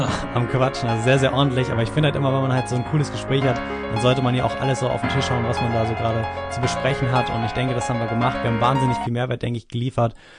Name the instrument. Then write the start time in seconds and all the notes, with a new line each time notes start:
grand piano
Already playing: C2 C3 D#4 F4 A4 D#5 F5 A5
0.08 A#1
0.22 C#4
0.35 F4
0.49 G#4
0.62 C#5
0.75 F5
0.88 G#5
1.02 F5
1.16 D#2
1.29 C#4
1.43 F#4
1.58 A#4
1.72 G#1
1.86 C#4
2.01 F4
2.15 G#4
2.29 C#5
2.43 F5
2.57 G#5
2.71 F5
2.85 G#1
2.99 C4
3.14 D#4
3.28 G#4
3.42 C#2 F5
3.56 C#5
3.69 G#4
3.83 C#5
3.96 G#5
4.11 F5
4.24 F#5
4.37 F5
4.50 C#5
4.64 G#5
4.77 C#5
4.91 F5
5.03 F1 F2 F5
5.17 C#5
5.30 G#4
5.44 C#5
5.57 G#5
5.71 F5
5.84 F#5
5.97 F5
6.10 C#5
6.24 G#5
6.37 C#5
6.50 F5
6.63 A#1 F5
6.76 C#5
6.89 G#4
7.03 C#5
7.16 G#5
7.29 F5
7.42 F#5
7.55 F5
7.68 C#5
7.81 G#5
7.94 C#5
8.08 F5
8.21 C#2 F5
8.35 C#5
8.47 A#4
8.61 C#5
8.75 A#5
8.88 F5
9.01 F#5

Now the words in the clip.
am Quatschen. Also sehr, sehr ordentlich. Aber ich finde halt immer, wenn man halt so ein cooles Gespräch hat, dann sollte man ja auch alles so auf den Tisch schauen, was man da so gerade zu besprechen hat. Und ich denke, das haben wir gemacht. Wir haben wahnsinnig viel Mehrwert, denke ich, geliefert.